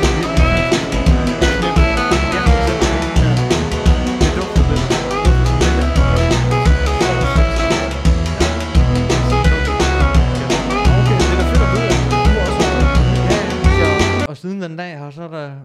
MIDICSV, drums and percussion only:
0, 0, Header, 1, 2, 480
1, 0, Start_track
1, 0, Key_signature, 4, "major"
1, 0, Tempo, 349040
1, 523, Time_signature, 4, 2, 24, 8
1, 19608, End_track
2, 0, Start_track
2, 0, Title_t, "Drums"
2, 35, Note_on_c, 9, 36, 85
2, 39, Note_on_c, 9, 38, 109
2, 39, Note_on_c, 9, 51, 90
2, 172, Note_off_c, 9, 36, 0
2, 177, Note_off_c, 9, 38, 0
2, 177, Note_off_c, 9, 51, 0
2, 309, Note_on_c, 9, 51, 62
2, 447, Note_off_c, 9, 51, 0
2, 504, Note_on_c, 9, 51, 90
2, 507, Note_on_c, 9, 36, 117
2, 642, Note_off_c, 9, 51, 0
2, 645, Note_off_c, 9, 36, 0
2, 779, Note_on_c, 9, 51, 60
2, 917, Note_off_c, 9, 51, 0
2, 984, Note_on_c, 9, 38, 110
2, 984, Note_on_c, 9, 51, 70
2, 1122, Note_off_c, 9, 38, 0
2, 1122, Note_off_c, 9, 51, 0
2, 1264, Note_on_c, 9, 51, 68
2, 1402, Note_off_c, 9, 51, 0
2, 1460, Note_on_c, 9, 51, 92
2, 1463, Note_on_c, 9, 36, 120
2, 1598, Note_off_c, 9, 51, 0
2, 1600, Note_off_c, 9, 36, 0
2, 1744, Note_on_c, 9, 51, 63
2, 1882, Note_off_c, 9, 51, 0
2, 1945, Note_on_c, 9, 36, 84
2, 1949, Note_on_c, 9, 38, 118
2, 1949, Note_on_c, 9, 51, 84
2, 2082, Note_off_c, 9, 36, 0
2, 2087, Note_off_c, 9, 38, 0
2, 2087, Note_off_c, 9, 51, 0
2, 2225, Note_on_c, 9, 51, 58
2, 2362, Note_off_c, 9, 51, 0
2, 2421, Note_on_c, 9, 51, 84
2, 2423, Note_on_c, 9, 36, 117
2, 2559, Note_off_c, 9, 51, 0
2, 2560, Note_off_c, 9, 36, 0
2, 2708, Note_on_c, 9, 51, 66
2, 2845, Note_off_c, 9, 51, 0
2, 2905, Note_on_c, 9, 38, 113
2, 2905, Note_on_c, 9, 51, 84
2, 3043, Note_off_c, 9, 38, 0
2, 3043, Note_off_c, 9, 51, 0
2, 3188, Note_on_c, 9, 51, 69
2, 3326, Note_off_c, 9, 51, 0
2, 3387, Note_on_c, 9, 36, 125
2, 3392, Note_on_c, 9, 38, 35
2, 3392, Note_on_c, 9, 51, 93
2, 3524, Note_off_c, 9, 36, 0
2, 3529, Note_off_c, 9, 38, 0
2, 3529, Note_off_c, 9, 51, 0
2, 3673, Note_on_c, 9, 51, 73
2, 3811, Note_off_c, 9, 51, 0
2, 3865, Note_on_c, 9, 36, 78
2, 3870, Note_on_c, 9, 38, 110
2, 3870, Note_on_c, 9, 51, 82
2, 4003, Note_off_c, 9, 36, 0
2, 4008, Note_off_c, 9, 38, 0
2, 4008, Note_off_c, 9, 51, 0
2, 4152, Note_on_c, 9, 51, 68
2, 4290, Note_off_c, 9, 51, 0
2, 4345, Note_on_c, 9, 36, 121
2, 4347, Note_on_c, 9, 51, 93
2, 4483, Note_off_c, 9, 36, 0
2, 4485, Note_off_c, 9, 51, 0
2, 4629, Note_on_c, 9, 51, 62
2, 4767, Note_off_c, 9, 51, 0
2, 4819, Note_on_c, 9, 38, 105
2, 4819, Note_on_c, 9, 51, 82
2, 4956, Note_off_c, 9, 38, 0
2, 4956, Note_off_c, 9, 51, 0
2, 5108, Note_on_c, 9, 51, 69
2, 5245, Note_off_c, 9, 51, 0
2, 5304, Note_on_c, 9, 36, 127
2, 5306, Note_on_c, 9, 38, 37
2, 5306, Note_on_c, 9, 51, 93
2, 5442, Note_off_c, 9, 36, 0
2, 5444, Note_off_c, 9, 38, 0
2, 5444, Note_off_c, 9, 51, 0
2, 5591, Note_on_c, 9, 51, 60
2, 5728, Note_off_c, 9, 51, 0
2, 5784, Note_on_c, 9, 36, 81
2, 5785, Note_on_c, 9, 38, 103
2, 5785, Note_on_c, 9, 51, 85
2, 5922, Note_off_c, 9, 36, 0
2, 5923, Note_off_c, 9, 38, 0
2, 5923, Note_off_c, 9, 51, 0
2, 6067, Note_on_c, 9, 51, 56
2, 6204, Note_off_c, 9, 51, 0
2, 6267, Note_on_c, 9, 36, 121
2, 6268, Note_on_c, 9, 51, 84
2, 6404, Note_off_c, 9, 36, 0
2, 6405, Note_off_c, 9, 51, 0
2, 6546, Note_on_c, 9, 38, 32
2, 6546, Note_on_c, 9, 51, 65
2, 6684, Note_off_c, 9, 38, 0
2, 6684, Note_off_c, 9, 51, 0
2, 6742, Note_on_c, 9, 38, 102
2, 6742, Note_on_c, 9, 51, 78
2, 6880, Note_off_c, 9, 38, 0
2, 6880, Note_off_c, 9, 51, 0
2, 7021, Note_on_c, 9, 51, 64
2, 7158, Note_off_c, 9, 51, 0
2, 7216, Note_on_c, 9, 51, 93
2, 7225, Note_on_c, 9, 36, 119
2, 7353, Note_off_c, 9, 51, 0
2, 7362, Note_off_c, 9, 36, 0
2, 7506, Note_on_c, 9, 51, 73
2, 7644, Note_off_c, 9, 51, 0
2, 7711, Note_on_c, 9, 38, 110
2, 7711, Note_on_c, 9, 51, 86
2, 7849, Note_off_c, 9, 38, 0
2, 7849, Note_off_c, 9, 51, 0
2, 7993, Note_on_c, 9, 51, 59
2, 8131, Note_off_c, 9, 51, 0
2, 8190, Note_on_c, 9, 36, 108
2, 8191, Note_on_c, 9, 51, 92
2, 8328, Note_off_c, 9, 36, 0
2, 8328, Note_off_c, 9, 51, 0
2, 8475, Note_on_c, 9, 38, 31
2, 8475, Note_on_c, 9, 51, 63
2, 8613, Note_off_c, 9, 38, 0
2, 8613, Note_off_c, 9, 51, 0
2, 8673, Note_on_c, 9, 38, 102
2, 8673, Note_on_c, 9, 51, 72
2, 8810, Note_off_c, 9, 38, 0
2, 8810, Note_off_c, 9, 51, 0
2, 8952, Note_on_c, 9, 51, 59
2, 9090, Note_off_c, 9, 51, 0
2, 9149, Note_on_c, 9, 51, 93
2, 9153, Note_on_c, 9, 36, 118
2, 9287, Note_off_c, 9, 51, 0
2, 9290, Note_off_c, 9, 36, 0
2, 9436, Note_on_c, 9, 51, 63
2, 9573, Note_off_c, 9, 51, 0
2, 9632, Note_on_c, 9, 38, 105
2, 9632, Note_on_c, 9, 51, 81
2, 9769, Note_off_c, 9, 38, 0
2, 9769, Note_off_c, 9, 51, 0
2, 9913, Note_on_c, 9, 36, 70
2, 9914, Note_on_c, 9, 51, 61
2, 10051, Note_off_c, 9, 36, 0
2, 10051, Note_off_c, 9, 51, 0
2, 10114, Note_on_c, 9, 36, 115
2, 10120, Note_on_c, 9, 51, 80
2, 10251, Note_off_c, 9, 36, 0
2, 10257, Note_off_c, 9, 51, 0
2, 10398, Note_on_c, 9, 38, 31
2, 10398, Note_on_c, 9, 51, 59
2, 10536, Note_off_c, 9, 38, 0
2, 10536, Note_off_c, 9, 51, 0
2, 10593, Note_on_c, 9, 38, 98
2, 10593, Note_on_c, 9, 51, 76
2, 10731, Note_off_c, 9, 38, 0
2, 10731, Note_off_c, 9, 51, 0
2, 10877, Note_on_c, 9, 51, 60
2, 11014, Note_off_c, 9, 51, 0
2, 11069, Note_on_c, 9, 51, 99
2, 11071, Note_on_c, 9, 36, 116
2, 11206, Note_off_c, 9, 51, 0
2, 11209, Note_off_c, 9, 36, 0
2, 11353, Note_on_c, 9, 51, 68
2, 11491, Note_off_c, 9, 51, 0
2, 11555, Note_on_c, 9, 38, 108
2, 11555, Note_on_c, 9, 51, 87
2, 11693, Note_off_c, 9, 38, 0
2, 11693, Note_off_c, 9, 51, 0
2, 11829, Note_on_c, 9, 51, 65
2, 11967, Note_off_c, 9, 51, 0
2, 12029, Note_on_c, 9, 36, 125
2, 12031, Note_on_c, 9, 51, 84
2, 12166, Note_off_c, 9, 36, 0
2, 12169, Note_off_c, 9, 51, 0
2, 12312, Note_on_c, 9, 51, 64
2, 12450, Note_off_c, 9, 51, 0
2, 12509, Note_on_c, 9, 38, 99
2, 12509, Note_on_c, 9, 51, 76
2, 12646, Note_off_c, 9, 38, 0
2, 12646, Note_off_c, 9, 51, 0
2, 12786, Note_on_c, 9, 51, 65
2, 12924, Note_off_c, 9, 51, 0
2, 12985, Note_on_c, 9, 51, 84
2, 12991, Note_on_c, 9, 36, 112
2, 13122, Note_off_c, 9, 51, 0
2, 13129, Note_off_c, 9, 36, 0
2, 13270, Note_on_c, 9, 51, 60
2, 13408, Note_off_c, 9, 51, 0
2, 13471, Note_on_c, 9, 38, 110
2, 13471, Note_on_c, 9, 51, 75
2, 13609, Note_off_c, 9, 38, 0
2, 13609, Note_off_c, 9, 51, 0
2, 13754, Note_on_c, 9, 51, 61
2, 13755, Note_on_c, 9, 36, 76
2, 13892, Note_off_c, 9, 51, 0
2, 13893, Note_off_c, 9, 36, 0
2, 13948, Note_on_c, 9, 51, 81
2, 13955, Note_on_c, 9, 36, 118
2, 14086, Note_off_c, 9, 51, 0
2, 14092, Note_off_c, 9, 36, 0
2, 14233, Note_on_c, 9, 51, 61
2, 14370, Note_off_c, 9, 51, 0
2, 14436, Note_on_c, 9, 38, 101
2, 14436, Note_on_c, 9, 51, 81
2, 14573, Note_off_c, 9, 38, 0
2, 14573, Note_off_c, 9, 51, 0
2, 14719, Note_on_c, 9, 51, 64
2, 14856, Note_off_c, 9, 51, 0
2, 14917, Note_on_c, 9, 51, 92
2, 14919, Note_on_c, 9, 36, 126
2, 15055, Note_off_c, 9, 51, 0
2, 15056, Note_off_c, 9, 36, 0
2, 15201, Note_on_c, 9, 51, 63
2, 15339, Note_off_c, 9, 51, 0
2, 15394, Note_on_c, 9, 38, 108
2, 15394, Note_on_c, 9, 51, 88
2, 15532, Note_off_c, 9, 38, 0
2, 15532, Note_off_c, 9, 51, 0
2, 15676, Note_on_c, 9, 51, 63
2, 15813, Note_off_c, 9, 51, 0
2, 15878, Note_on_c, 9, 51, 91
2, 15880, Note_on_c, 9, 36, 116
2, 16016, Note_off_c, 9, 51, 0
2, 16018, Note_off_c, 9, 36, 0
2, 16161, Note_on_c, 9, 51, 62
2, 16299, Note_off_c, 9, 51, 0
2, 16363, Note_on_c, 9, 38, 108
2, 16363, Note_on_c, 9, 51, 76
2, 16500, Note_off_c, 9, 38, 0
2, 16500, Note_off_c, 9, 51, 0
2, 16647, Note_on_c, 9, 51, 66
2, 16784, Note_off_c, 9, 51, 0
2, 16841, Note_on_c, 9, 51, 92
2, 16843, Note_on_c, 9, 36, 121
2, 16979, Note_off_c, 9, 51, 0
2, 16981, Note_off_c, 9, 36, 0
2, 17127, Note_on_c, 9, 51, 62
2, 17265, Note_off_c, 9, 51, 0
2, 17322, Note_on_c, 9, 38, 112
2, 17322, Note_on_c, 9, 51, 80
2, 17459, Note_off_c, 9, 38, 0
2, 17459, Note_off_c, 9, 51, 0
2, 17604, Note_on_c, 9, 36, 80
2, 17604, Note_on_c, 9, 51, 65
2, 17741, Note_off_c, 9, 51, 0
2, 17742, Note_off_c, 9, 36, 0
2, 17806, Note_on_c, 9, 51, 87
2, 17807, Note_on_c, 9, 36, 117
2, 17944, Note_off_c, 9, 36, 0
2, 17944, Note_off_c, 9, 51, 0
2, 18088, Note_on_c, 9, 51, 55
2, 18226, Note_off_c, 9, 51, 0
2, 18291, Note_on_c, 9, 38, 106
2, 18291, Note_on_c, 9, 51, 73
2, 18428, Note_off_c, 9, 38, 0
2, 18428, Note_off_c, 9, 51, 0
2, 18566, Note_on_c, 9, 51, 60
2, 18704, Note_off_c, 9, 51, 0
2, 18758, Note_on_c, 9, 51, 84
2, 18762, Note_on_c, 9, 36, 127
2, 18896, Note_off_c, 9, 51, 0
2, 18899, Note_off_c, 9, 36, 0
2, 19038, Note_on_c, 9, 51, 63
2, 19176, Note_off_c, 9, 51, 0
2, 19242, Note_on_c, 9, 38, 111
2, 19242, Note_on_c, 9, 51, 82
2, 19379, Note_off_c, 9, 38, 0
2, 19379, Note_off_c, 9, 51, 0
2, 19519, Note_on_c, 9, 51, 68
2, 19608, Note_off_c, 9, 51, 0
2, 19608, End_track
0, 0, End_of_file